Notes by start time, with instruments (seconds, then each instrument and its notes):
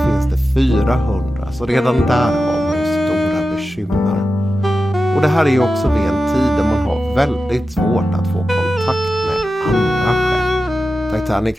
Already playing: tenor saxophone D4
0.04 upright bass C2
0.69 grand piano D#3 A#3 C4
0.74 grand piano G4
1.66 muted upright bass stroke
1.72 tenor saxophone A#3
1.98 upright bass F2, grand piano D#3 F3 A3 G4
2.06 tenor saxophone D4
2.73 tenor saxophone D#4
3.90 upright bass G2, grand piano G3 A3 B3
3.94 grand piano A4
4.64 tenor saxophone G4
4.94 tenor saxophone F#4
5.54 grand piano A3 F#4
5.60 tenor saxophone E4
5.85 upright bass D2, tenor saxophone D4
6.86 tenor saxophone B3
7.76 upright bass F#2, grand piano E3 A3 C4 F#5
8.49 tenor saxophone B4
8.77 tenor saxophone A4
9.38 muted upright bass stroke
9.44 tenor saxophone G4
9.65 upright bass B1, grand piano D#3 A3 B3
9.70 grand piano F#4, tenor saxophone F#4
10.68 tenor saxophone D#4